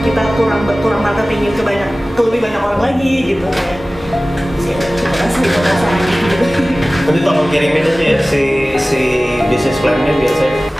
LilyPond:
<<
  \new Staff \with { instrumentName = "Grand piano" } { \time 4/4 \key ges \lydian \tempo 4 = 90 << { c''4 r2. | des''4 ges''4 f''4 des''4 | c''4. des''2~ des''8 | des''4 ges''4 f''2 | } \\ { \tuplet 3/2 { <f, bes'>8 des'8 f'8 bes'8 des''8 bes'8 c'8 des'8 f'8 bes'8 des''8 bes'8 } | \tuplet 3/2 { ges,8 des'8 f'8 bes'8 des''8 bes'8 des8 des'8 f'8 bes'8 des''8 bes'8 } | \tuplet 3/2 { ges,8 des'8 f'8 bes'8 des''8 bes'8 des8 des'8 f'8 bes'8 des''8 bes'8 } | \tuplet 3/2 { des,8 des'8 ees'8 aes'8 des''8 aes'8 aes,8 des'8 ees'8 aes'8 des''8 aes'8 } | } >> }
  \new Staff \with { instrumentName = "Violin" } { \time 4/4 \key ges \lydian bes'2.~ bes'8 r8 | bes'1~ | bes'1 | aes'1 | }
  \new Staff \with { instrumentName = "Cello" } { \clef bass \time 4/4 \key ges \lydian des2.~ des8 r8 | f1~ | f1 | ees1 | }
>>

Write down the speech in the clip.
kita kurang kurang marketingin ke banyak ke lebih banyak orang lagi gitu kayak gitu Nanti tolong kirimin aja ya si si bisnis plan-nya biar saya